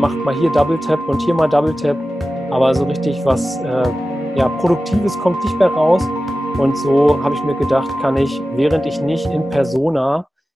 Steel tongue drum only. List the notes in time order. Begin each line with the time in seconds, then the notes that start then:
Already playing: A#5
0.04 A#3 F#4
0.20 C6
0.46 C6
0.86 C6
1.01 C6
1.13 A#3 C6
1.28 C6
1.39 A#5
1.67 A#3
1.81 C#5
1.94 C#5
2.09 C#5
2.22 F5
2.36 C#5
2.49 A#4
2.64 A#4
2.76 F3 F#5
2.90 C5
3.02 C#5
3.18 C#5
3.30 A#3 C#4
3.44 F#5
3.56 F#5
3.71 F#5
3.83 A#5
3.98 F#5
4.10 C#5
4.26 C#5
4.37 A#3 C6
4.53 F5
4.65 F#5
4.80 F#5
4.92 A#3 F#4
5.07 C6
5.19 C6
5.34 C6
5.46 C6
5.61 C6
5.73 F#5
5.89 F#5
6.00 C#4 C6
6.16 A#5
6.28 C6
6.43 C6
6.55 A#3 F#4
6.70 C6
6.82 C6
6.97 C6
7.09 C6
7.24 C6
7.36 F#5
7.51 F#5
7.62 C#4 C6
7.78 A#5
7.90 C6
8.17 A#3
8.31 C#5
8.44 C#5
8.58 C#5
8.71 F5
8.86 C#5
8.98 A#4
9.13 A#4
9.25 F3 F#5
9.40 C5
9.53 C#5
9.68 C#5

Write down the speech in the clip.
macht mal hier Double Tap und hier mal Double Tap, aber so richtig was äh, ja, Produktives kommt nicht mehr raus. Und so habe ich mir gedacht, kann ich, während ich nicht in Persona